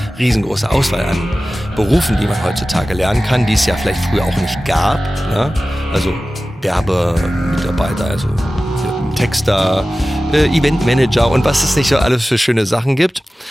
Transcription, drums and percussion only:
0.31 kick, closed hi-hat, shaker
0.72 kick, closed hi-hat, shaker
1.13 snare, closed hi-hat, shaker
1.33 kick
1.53 closed hi-hat, shaker
1.93 kick, closed hi-hat, shaker
2.14 kick
2.33 closed hi-hat, shaker
2.54 shaker
2.74 snare, closed hi-hat, shaker
3.14 kick, closed hi-hat, shaker
3.54 kick, closed hi-hat, shaker
3.94 closed hi-hat, shaker
4.35 snare, closed hi-hat, shaker
4.76 kick, closed hi-hat, shaker
5.15 closed hi-hat, shaker
5.55 kick, closed hi-hat, shaker
5.77 shaker
5.96 snare, closed hi-hat, shaker
6.36 closed hi-hat, shaker
6.77 kick, closed hi-hat, shaker
7.17 kick, closed hi-hat, shaker
7.57 snare, closed hi-hat, shaker
7.78 kick
7.97 closed hi-hat, shaker
8.18 shaker
8.37 kick, closed hi-hat, shaker
8.58 kick
8.77 closed hi-hat, shaker
9.18 snare, closed hi-hat, shaker
9.40 snare
9.58 snare, shaker
9.79 floor tom, shaker
9.99 kick, closed hi-hat, shaker
10.39 kick, closed hi-hat, shaker
10.79 snare, closed hi-hat, shaker
11.19 kick, closed hi-hat, shaker
11.60 closed hi-hat, shaker
12.00 kick, closed hi-hat, shaker

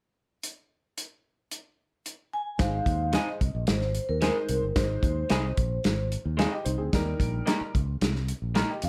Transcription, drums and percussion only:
0.43 closed hi-hat
0.98 closed hi-hat
1.51 closed hi-hat
2.06 closed hi-hat
2.59 kick, snare, closed hi-hat
2.86 kick, closed hi-hat
3.13 snare, closed hi-hat
3.41 kick, closed hi-hat
3.67 snare, closed hi-hat
3.81 snare
3.95 closed hi-hat
4.22 snare, closed hi-hat
4.49 closed hi-hat
4.76 kick, snare, closed hi-hat
5.03 kick, closed hi-hat
5.30 snare, closed hi-hat
5.57 kick, closed hi-hat
5.84 snare, closed hi-hat
6.12 closed hi-hat
6.39 snare, closed hi-hat
6.66 closed hi-hat
6.93 kick, snare, closed hi-hat
7.20 kick, closed hi-hat
7.47 snare, closed hi-hat
7.75 kick, closed hi-hat
8.01 snare, closed hi-hat
8.16 snare
8.28 closed hi-hat
8.55 snare, closed hi-hat
8.82 closed hi-hat

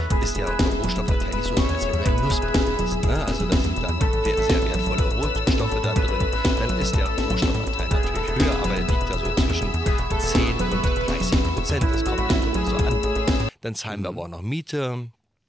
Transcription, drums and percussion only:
0.10 kick, closed hi-hat
0.23 closed hi-hat
0.35 closed hi-hat
0.47 closed hi-hat
0.59 kick, snare, closed hi-hat
0.71 closed hi-hat
0.84 closed hi-hat, high conga
0.96 closed hi-hat
1.08 kick, closed hi-hat
1.20 closed hi-hat
1.32 closed hi-hat
1.45 closed hi-hat
1.57 kick, snare, closed hi-hat
1.69 closed hi-hat
1.81 closed hi-hat
1.93 closed hi-hat
2.06 kick, closed hi-hat
2.18 closed hi-hat
2.30 kick, closed hi-hat
2.42 closed hi-hat
2.54 kick, snare, closed hi-hat
2.67 closed hi-hat
2.79 closed hi-hat, high conga
2.91 closed hi-hat
3.03 kick, closed hi-hat
3.15 closed hi-hat
3.28 snare, closed hi-hat
3.40 closed hi-hat, high conga
3.52 kick, snare, closed hi-hat
3.64 closed hi-hat
3.76 closed hi-hat
3.89 closed hi-hat
4.01 kick, closed hi-hat
4.13 closed hi-hat
4.25 closed hi-hat
4.37 closed hi-hat
4.50 kick, snare, closed hi-hat
4.62 closed hi-hat
4.74 closed hi-hat, high conga
4.86 closed hi-hat
4.98 kick, closed hi-hat
5.11 closed hi-hat
5.23 closed hi-hat
5.35 closed hi-hat
5.47 kick, snare, closed hi-hat
5.59 closed hi-hat
5.72 closed hi-hat
5.84 closed hi-hat
5.96 kick, closed hi-hat
6.08 closed hi-hat
6.20 kick, closed hi-hat
6.33 closed hi-hat
6.45 kick, snare, closed hi-hat
6.57 closed hi-hat
6.69 closed hi-hat, high conga
6.81 closed hi-hat
6.93 kick, closed hi-hat
7.06 closed hi-hat
7.18 snare, closed hi-hat
7.30 closed hi-hat, high conga
7.42 kick, snare, closed hi-hat
7.55 closed hi-hat
7.67 closed hi-hat
7.79 closed hi-hat
7.91 kick, closed hi-hat
8.03 closed hi-hat
8.15 closed hi-hat
8.28 closed hi-hat
8.40 kick, snare, closed hi-hat
8.52 closed hi-hat
8.64 closed hi-hat, high conga
8.76 closed hi-hat
8.89 kick, closed hi-hat
9.01 closed hi-hat
9.13 closed hi-hat
9.25 closed hi-hat
9.37 kick, snare, closed hi-hat
9.50 closed hi-hat
9.62 closed hi-hat
9.74 closed hi-hat
9.86 kick, closed hi-hat
9.98 closed hi-hat
10.10 kick, closed hi-hat
10.23 closed hi-hat
10.35 kick, snare, closed hi-hat
10.47 closed hi-hat
10.59 closed hi-hat, high conga
10.71 closed hi-hat
10.84 kick, closed hi-hat
10.96 closed hi-hat
11.08 snare, closed hi-hat
11.20 closed hi-hat, high conga
11.32 kick, snare, closed hi-hat
11.45 closed hi-hat
11.57 closed hi-hat
11.69 closed hi-hat
11.81 kick, closed hi-hat
11.93 closed hi-hat
12.06 closed hi-hat
12.18 closed hi-hat
12.30 kick, snare, closed hi-hat
12.42 closed hi-hat
12.54 closed hi-hat, high conga
12.67 closed hi-hat
12.79 kick, closed hi-hat
12.91 closed hi-hat
13.03 closed hi-hat
13.15 closed hi-hat
13.28 kick, snare, closed hi-hat
13.40 closed hi-hat

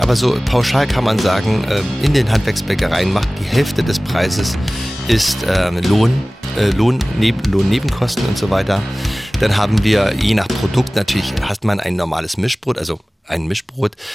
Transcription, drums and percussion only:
0.02 kick, crash
0.47 kick
0.61 crash
0.90 kick
1.18 snare, crash
1.77 crash
2.06 kick
2.34 kick, crash
2.79 kick
2.94 crash
3.23 kick
3.53 snare
3.81 high tom
4.10 mid tom
4.25 mid tom
4.39 floor tom
4.54 floor tom
4.68 kick, crash, china
5.12 kick
5.27 china
5.55 kick
5.84 snare, china
6.43 china
6.72 kick
7.01 kick, china
7.45 kick
7.59 china
7.88 kick
8.17 snare, china
8.76 china
9.05 kick
9.34 kick, china
9.78 kick
9.92 china
10.21 kick
10.49 snare, china
11.08 china
11.37 kick

